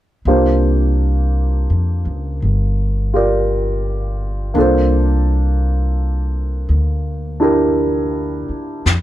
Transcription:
0.25 C2 A#3 D4 F4 G4 C5
1.70 F2
2.05 C#2
2.42 G1
3.14 F4 G4 A#4 D5
4.54 C2 A#3 D4 F4
4.58 A4 C5
6.69 D2
7.40 D4 E4 G4 A#4
8.49 muted upright bass stroke
8.86 F2, brush sweep, snare

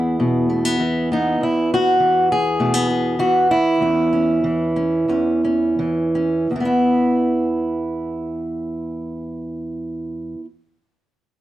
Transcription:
Already playing: E2 E3 B3 E4 G#4
0.20 B2
0.49 A3
0.65 B3
0.80 E3
1.12 B3 D#4
1.41 E2 E4
1.74 F#4
2.00 E3
2.32 G#4
2.60 B2 A3
2.74 B3
2.90 G#4
3.19 E3 F#4
3.51 E4
3.81 E2 C#4
4.13 C#4
4.44 E3
4.76 C#4
5.08 E2 C#4
5.45 C#4
5.79 E3
6.15 C#4
6.51 E2
6.56 E3
6.60 B3
6.65 E4

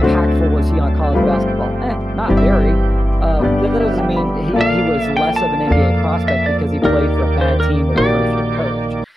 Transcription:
Already playing: C4 A4
0.01 D2 D3 F#3 A3 D4 F#4 C5
1.13 G1 G2 F3 A3 C4 F4 G4 B4
1.23 C5
2.28 G1 G2 E3 G3 C4 E4 G4 D5
2.37 E5
3.40 G2 D3 G3 B3 D4 G4
3.44 G1 D5
3.80 E5
3.98 G5
4.16 B5
4.53 A#1 A#2 F3 A#3 F4 A4 D5
4.61 F5
5.02 E5
5.17 G5
5.36 A5
5.67 F2 A#3 F4 A4 D5
5.72 F5
6.28 E5
6.46 D5
6.82 D#2 D#3 A#3 D#4 G4 A#4 D5
7.41 C5
7.60 A#4
7.95 A#1 A#3 D#4 F#4 A#4 D5
8.04 G4

